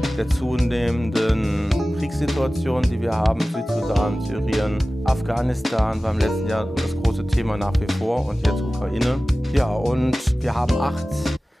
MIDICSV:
0, 0, Header, 1, 4, 480
1, 0, Start_track
1, 0, Tempo, 561272
1, 1469, Time_signature, 4, 2, 24, 8
1, 9728, End_track
2, 0, Start_track
2, 0, Title_t, "FM electric piano"
2, 0, Program_c, 0, 5
2, 0, Control_c, 0, 64, 127
2, 0, Note_on_c, 0, 52, 77
2, 0, Note_on_c, 0, 60, 66
2, 0, Note_on_c, 0, 62, 66
2, 0, Note_on_c, 0, 71, 78
2, 1428, Note_off_c, 0, 52, 0
2, 1432, Note_off_c, 0, 60, 0
2, 1436, Note_off_c, 0, 62, 0
2, 1457, Note_on_c, 0, 53, 73
2, 1464, Note_on_c, 0, 62, 72
2, 1467, Note_off_c, 0, 71, 0
2, 1472, Note_on_c, 0, 64, 66
2, 1481, Note_on_c, 0, 65, 62
2, 1482, Control_c, 0, 64, 0
2, 1531, Note_off_c, 0, 65, 0
2, 1534, Note_on_c, 0, 68, 80
2, 1651, Control_c, 0, 64, 127
2, 2878, Note_off_c, 0, 62, 0
2, 2882, Note_off_c, 0, 64, 0
2, 2914, Note_off_c, 0, 68, 0
2, 3029, Note_on_c, 0, 76, 60
2, 3034, Note_on_c, 0, 68, 53
2, 3143, Note_off_c, 0, 76, 0
2, 3146, Note_off_c, 0, 68, 0
2, 3153, Note_on_c, 0, 74, 63
2, 3157, Note_on_c, 0, 65, 60
2, 3265, Note_off_c, 0, 74, 0
2, 3267, Note_off_c, 0, 65, 0
2, 3269, Note_on_c, 0, 71, 63
2, 3275, Note_on_c, 0, 62, 48
2, 3349, Note_off_c, 0, 53, 0
2, 3378, Note_on_c, 0, 55, 72
2, 3384, Note_on_c, 0, 60, 71
2, 3392, Note_on_c, 0, 64, 69
2, 3399, Note_on_c, 0, 69, 77
2, 3401, Control_c, 0, 64, 0
2, 3497, Note_off_c, 0, 71, 0
2, 3500, Note_off_c, 0, 62, 0
2, 3572, Control_c, 0, 64, 127
2, 5269, Note_off_c, 0, 55, 0
2, 5272, Note_off_c, 0, 60, 0
2, 5276, Note_off_c, 0, 64, 0
2, 5279, Note_off_c, 0, 69, 0
2, 5300, Note_on_c, 0, 54, 76
2, 5306, Note_on_c, 0, 62, 73
2, 5313, Note_on_c, 0, 64, 68
2, 5321, Control_c, 0, 64, 0
2, 5321, Note_on_c, 0, 69, 65
2, 5371, Note_off_c, 0, 69, 0
2, 5374, Note_on_c, 0, 70, 81
2, 5456, Control_c, 0, 64, 127
2, 7189, Note_off_c, 0, 54, 0
2, 7192, Note_off_c, 0, 62, 0
2, 7195, Note_off_c, 0, 64, 0
2, 7216, Note_on_c, 0, 57, 72
2, 7221, Note_on_c, 0, 62, 68
2, 7226, Note_off_c, 0, 70, 0
2, 7228, Note_on_c, 0, 66, 68
2, 7235, Note_on_c, 0, 71, 73
2, 7240, Control_c, 0, 64, 0
2, 7393, Control_c, 0, 64, 127
2, 9105, Note_off_c, 0, 57, 0
2, 9108, Note_off_c, 0, 62, 0
2, 9111, Note_off_c, 0, 66, 0
2, 9115, Note_off_c, 0, 71, 0
2, 9134, Note_on_c, 0, 56, 76
2, 9142, Note_on_c, 0, 62, 64
2, 9149, Note_on_c, 0, 64, 71
2, 9155, Control_c, 0, 64, 0
2, 9155, Note_on_c, 0, 72, 84
2, 9316, Control_c, 0, 64, 127
2, 9728, Note_off_c, 0, 56, 0
2, 9728, Note_off_c, 0, 62, 0
2, 9728, Note_off_c, 0, 64, 0
2, 9728, Note_off_c, 0, 72, 0
2, 9728, End_track
3, 0, Start_track
3, 0, Title_t, "Fingered electric bass"
3, 0, Program_c, 1, 33
3, 19, Note_on_c, 1, 36, 84
3, 264, Note_off_c, 1, 36, 0
3, 264, Note_on_c, 1, 38, 86
3, 457, Note_off_c, 1, 38, 0
3, 501, Note_on_c, 1, 35, 83
3, 695, Note_off_c, 1, 35, 0
3, 741, Note_on_c, 1, 40, 87
3, 935, Note_off_c, 1, 40, 0
3, 1105, Note_on_c, 1, 36, 77
3, 1202, Note_off_c, 1, 36, 0
3, 1223, Note_on_c, 1, 38, 86
3, 1342, Note_off_c, 1, 38, 0
3, 1342, Note_on_c, 1, 39, 79
3, 1440, Note_off_c, 1, 39, 0
3, 1465, Note_on_c, 1, 40, 93
3, 1753, Note_off_c, 1, 40, 0
3, 1823, Note_on_c, 1, 38, 83
3, 1921, Note_off_c, 1, 38, 0
3, 1942, Note_on_c, 1, 38, 98
3, 2136, Note_off_c, 1, 38, 0
3, 2183, Note_on_c, 1, 40, 84
3, 2377, Note_off_c, 1, 40, 0
3, 2424, Note_on_c, 1, 41, 82
3, 2617, Note_off_c, 1, 41, 0
3, 2666, Note_on_c, 1, 40, 76
3, 2859, Note_off_c, 1, 40, 0
3, 2905, Note_on_c, 1, 52, 92
3, 3002, Note_off_c, 1, 52, 0
3, 3148, Note_on_c, 1, 45, 84
3, 3244, Note_off_c, 1, 45, 0
3, 3268, Note_on_c, 1, 32, 81
3, 3364, Note_off_c, 1, 32, 0
3, 3388, Note_on_c, 1, 33, 103
3, 3675, Note_off_c, 1, 33, 0
3, 3747, Note_on_c, 1, 36, 89
3, 3843, Note_off_c, 1, 36, 0
3, 3868, Note_on_c, 1, 35, 91
3, 4107, Note_off_c, 1, 35, 0
3, 4107, Note_on_c, 1, 36, 83
3, 4299, Note_off_c, 1, 36, 0
3, 4345, Note_on_c, 1, 33, 80
3, 4538, Note_off_c, 1, 33, 0
3, 4584, Note_on_c, 1, 36, 80
3, 4777, Note_off_c, 1, 36, 0
3, 4947, Note_on_c, 1, 33, 91
3, 5043, Note_off_c, 1, 33, 0
3, 5066, Note_on_c, 1, 28, 83
3, 5163, Note_off_c, 1, 28, 0
3, 5184, Note_on_c, 1, 29, 81
3, 5307, Note_off_c, 1, 29, 0
3, 5307, Note_on_c, 1, 30, 88
3, 5666, Note_off_c, 1, 30, 0
3, 5666, Note_on_c, 1, 28, 82
3, 5763, Note_off_c, 1, 28, 0
3, 5783, Note_on_c, 1, 28, 85
3, 5976, Note_off_c, 1, 28, 0
3, 6027, Note_on_c, 1, 30, 84
3, 6219, Note_off_c, 1, 30, 0
3, 6266, Note_on_c, 1, 32, 88
3, 6458, Note_off_c, 1, 32, 0
3, 6505, Note_on_c, 1, 30, 84
3, 6698, Note_off_c, 1, 30, 0
3, 6746, Note_on_c, 1, 42, 95
3, 6842, Note_off_c, 1, 42, 0
3, 6986, Note_on_c, 1, 37, 80
3, 7082, Note_off_c, 1, 37, 0
3, 7106, Note_on_c, 1, 34, 77
3, 7202, Note_off_c, 1, 34, 0
3, 7224, Note_on_c, 1, 35, 102
3, 7586, Note_off_c, 1, 35, 0
3, 7586, Note_on_c, 1, 36, 88
3, 7682, Note_off_c, 1, 36, 0
3, 7705, Note_on_c, 1, 35, 95
3, 7897, Note_off_c, 1, 35, 0
3, 7942, Note_on_c, 1, 36, 88
3, 8135, Note_off_c, 1, 36, 0
3, 8183, Note_on_c, 1, 33, 88
3, 8375, Note_off_c, 1, 33, 0
3, 8428, Note_on_c, 1, 38, 87
3, 8618, Note_off_c, 1, 38, 0
3, 8783, Note_on_c, 1, 35, 83
3, 8879, Note_off_c, 1, 35, 0
3, 8905, Note_on_c, 1, 38, 87
3, 9001, Note_off_c, 1, 38, 0
3, 9027, Note_on_c, 1, 39, 76
3, 9121, Note_off_c, 1, 39, 0
3, 9144, Note_on_c, 1, 40, 105
3, 9431, Note_off_c, 1, 40, 0
3, 9504, Note_on_c, 1, 38, 96
3, 9599, Note_off_c, 1, 38, 0
3, 9625, Note_on_c, 1, 38, 83
3, 9728, Note_off_c, 1, 38, 0
3, 9728, End_track
4, 0, Start_track
4, 0, Title_t, "Drums"
4, 28, Note_on_c, 9, 38, 90
4, 30, Note_on_c, 9, 42, 75
4, 113, Note_off_c, 9, 38, 0
4, 115, Note_off_c, 9, 42, 0
4, 261, Note_on_c, 9, 42, 70
4, 264, Note_on_c, 9, 36, 76
4, 346, Note_off_c, 9, 42, 0
4, 349, Note_off_c, 9, 36, 0
4, 503, Note_on_c, 9, 36, 79
4, 513, Note_on_c, 9, 42, 79
4, 588, Note_off_c, 9, 36, 0
4, 598, Note_off_c, 9, 42, 0
4, 750, Note_on_c, 9, 42, 75
4, 836, Note_off_c, 9, 42, 0
4, 986, Note_on_c, 9, 42, 76
4, 988, Note_on_c, 9, 38, 102
4, 1072, Note_off_c, 9, 42, 0
4, 1074, Note_off_c, 9, 38, 0
4, 1106, Note_on_c, 9, 36, 83
4, 1191, Note_off_c, 9, 36, 0
4, 1228, Note_on_c, 9, 46, 69
4, 1314, Note_off_c, 9, 46, 0
4, 1466, Note_on_c, 9, 36, 121
4, 1467, Note_on_c, 9, 42, 98
4, 1551, Note_off_c, 9, 36, 0
4, 1553, Note_off_c, 9, 42, 0
4, 1709, Note_on_c, 9, 42, 80
4, 1795, Note_off_c, 9, 42, 0
4, 1949, Note_on_c, 9, 38, 89
4, 1951, Note_on_c, 9, 42, 73
4, 2035, Note_off_c, 9, 38, 0
4, 2037, Note_off_c, 9, 42, 0
4, 2183, Note_on_c, 9, 42, 66
4, 2269, Note_off_c, 9, 42, 0
4, 2424, Note_on_c, 9, 36, 84
4, 2431, Note_on_c, 9, 42, 77
4, 2510, Note_off_c, 9, 36, 0
4, 2517, Note_off_c, 9, 42, 0
4, 2669, Note_on_c, 9, 42, 74
4, 2754, Note_off_c, 9, 42, 0
4, 2785, Note_on_c, 9, 36, 81
4, 2871, Note_off_c, 9, 36, 0
4, 2907, Note_on_c, 9, 42, 77
4, 2909, Note_on_c, 9, 38, 96
4, 2993, Note_off_c, 9, 42, 0
4, 2995, Note_off_c, 9, 38, 0
4, 3147, Note_on_c, 9, 46, 68
4, 3233, Note_off_c, 9, 46, 0
4, 3389, Note_on_c, 9, 36, 110
4, 3390, Note_on_c, 9, 42, 90
4, 3474, Note_off_c, 9, 36, 0
4, 3475, Note_off_c, 9, 42, 0
4, 3636, Note_on_c, 9, 42, 80
4, 3721, Note_off_c, 9, 42, 0
4, 3871, Note_on_c, 9, 38, 95
4, 3873, Note_on_c, 9, 42, 81
4, 3956, Note_off_c, 9, 38, 0
4, 3958, Note_off_c, 9, 42, 0
4, 4104, Note_on_c, 9, 42, 69
4, 4107, Note_on_c, 9, 36, 75
4, 4190, Note_off_c, 9, 42, 0
4, 4193, Note_off_c, 9, 36, 0
4, 4345, Note_on_c, 9, 36, 82
4, 4353, Note_on_c, 9, 42, 77
4, 4431, Note_off_c, 9, 36, 0
4, 4438, Note_off_c, 9, 42, 0
4, 4592, Note_on_c, 9, 42, 68
4, 4677, Note_off_c, 9, 42, 0
4, 4829, Note_on_c, 9, 42, 79
4, 4832, Note_on_c, 9, 38, 100
4, 4915, Note_off_c, 9, 42, 0
4, 4917, Note_off_c, 9, 38, 0
4, 4948, Note_on_c, 9, 36, 83
4, 5033, Note_off_c, 9, 36, 0
4, 5068, Note_on_c, 9, 46, 70
4, 5153, Note_off_c, 9, 46, 0
4, 5307, Note_on_c, 9, 42, 102
4, 5308, Note_on_c, 9, 36, 115
4, 5392, Note_off_c, 9, 42, 0
4, 5393, Note_off_c, 9, 36, 0
4, 5553, Note_on_c, 9, 42, 77
4, 5639, Note_off_c, 9, 42, 0
4, 5791, Note_on_c, 9, 38, 92
4, 5793, Note_on_c, 9, 42, 76
4, 5876, Note_off_c, 9, 38, 0
4, 5878, Note_off_c, 9, 42, 0
4, 6025, Note_on_c, 9, 42, 68
4, 6028, Note_on_c, 9, 36, 79
4, 6110, Note_off_c, 9, 42, 0
4, 6113, Note_off_c, 9, 36, 0
4, 6266, Note_on_c, 9, 36, 84
4, 6276, Note_on_c, 9, 42, 74
4, 6352, Note_off_c, 9, 36, 0
4, 6361, Note_off_c, 9, 42, 0
4, 6512, Note_on_c, 9, 42, 74
4, 6598, Note_off_c, 9, 42, 0
4, 6625, Note_on_c, 9, 36, 80
4, 6711, Note_off_c, 9, 36, 0
4, 6745, Note_on_c, 9, 42, 81
4, 6748, Note_on_c, 9, 38, 110
4, 6831, Note_off_c, 9, 42, 0
4, 6833, Note_off_c, 9, 38, 0
4, 6987, Note_on_c, 9, 46, 71
4, 7073, Note_off_c, 9, 46, 0
4, 7226, Note_on_c, 9, 36, 117
4, 7226, Note_on_c, 9, 42, 99
4, 7312, Note_off_c, 9, 36, 0
4, 7312, Note_off_c, 9, 42, 0
4, 7469, Note_on_c, 9, 42, 80
4, 7555, Note_off_c, 9, 42, 0
4, 7705, Note_on_c, 9, 38, 89
4, 7707, Note_on_c, 9, 42, 81
4, 7791, Note_off_c, 9, 38, 0
4, 7793, Note_off_c, 9, 42, 0
4, 7938, Note_on_c, 9, 42, 67
4, 7944, Note_on_c, 9, 36, 80
4, 8024, Note_off_c, 9, 42, 0
4, 8029, Note_off_c, 9, 36, 0
4, 8068, Note_on_c, 9, 38, 28
4, 8153, Note_off_c, 9, 38, 0
4, 8182, Note_on_c, 9, 36, 86
4, 8188, Note_on_c, 9, 42, 84
4, 8267, Note_off_c, 9, 36, 0
4, 8274, Note_off_c, 9, 42, 0
4, 8428, Note_on_c, 9, 42, 72
4, 8513, Note_off_c, 9, 42, 0
4, 8662, Note_on_c, 9, 42, 76
4, 8664, Note_on_c, 9, 38, 107
4, 8748, Note_off_c, 9, 42, 0
4, 8750, Note_off_c, 9, 38, 0
4, 8783, Note_on_c, 9, 36, 87
4, 8869, Note_off_c, 9, 36, 0
4, 8904, Note_on_c, 9, 46, 65
4, 8990, Note_off_c, 9, 46, 0
4, 9144, Note_on_c, 9, 36, 112
4, 9144, Note_on_c, 9, 42, 109
4, 9229, Note_off_c, 9, 36, 0
4, 9229, Note_off_c, 9, 42, 0
4, 9386, Note_on_c, 9, 42, 82
4, 9472, Note_off_c, 9, 42, 0
4, 9625, Note_on_c, 9, 38, 96
4, 9627, Note_on_c, 9, 42, 79
4, 9711, Note_off_c, 9, 38, 0
4, 9713, Note_off_c, 9, 42, 0
4, 9728, End_track
0, 0, End_of_file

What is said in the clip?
der zunehmenden Kriegssituation, die wir haben. Südsudan, Syrien, Afghanistan war im letzten Jahr das große Thema nach wie vor und jetzt Ukraine. Ja, und wir haben acht